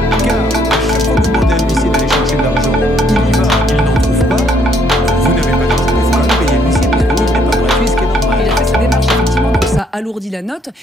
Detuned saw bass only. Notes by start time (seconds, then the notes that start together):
Already playing: E1
0.37 A#1
0.72 A1
1.07 A1
1.42 A1
1.94 E1
2.64 E1
3.16 A#1
3.51 A1
4.21 A#1
4.73 F1
5.43 F1
5.95 C2
6.30 A#1
6.65 A#1
7.00 A#1
7.52 F1
8.22 F1
8.75 C2
9.09 A#1